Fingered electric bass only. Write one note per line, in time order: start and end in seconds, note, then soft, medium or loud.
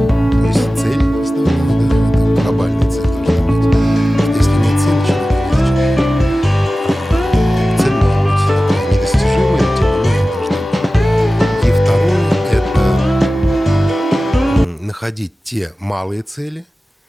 0.09 0.29 A1 medium
0.32 1.09 A1 medium
1.45 1.65 E2 medium
1.68 1.88 A1 medium
1.91 2.10 A1 medium
2.14 2.91 A1 medium
3.27 3.47 E2 medium
3.49 3.69 A1 medium
3.72 4.30 A1 loud
4.40 5.17 G1 loud
5.52 6.30 C2 loud
6.43 6.63 G1 loud
7.33 7.91 A1 loud
8.01 8.78 G1 loud
9.14 9.91 C2 loud
10.05 10.24 G1 loud
10.95 11.53 A1 loud
11.62 12.39 G1 loud
12.75 13.52 C2 loud
13.66 13.85 G1 loud
14.56 14.64 A1 loud